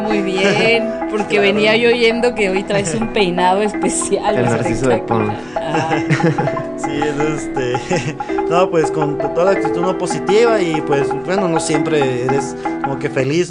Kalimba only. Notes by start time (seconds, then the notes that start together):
0.10 E4
0.65 E5
1.01 E4
1.56 E4
2.11 E5
2.47 E4
3.01 F#4
3.38 E5
3.74 E4
4.29 E5
4.65 E4
5.20 F#4
5.56 E5
5.92 E4
6.47 E5
6.83 E4
7.20 E4
7.38 E4
7.93 B3
8.29 E4
8.83 G4
9.20 E5
9.56 E4
10.11 B3
10.47 E4
11.01 G4
11.38 E5
11.74 E4
12.29 B3
12.65 E4
13.20 E4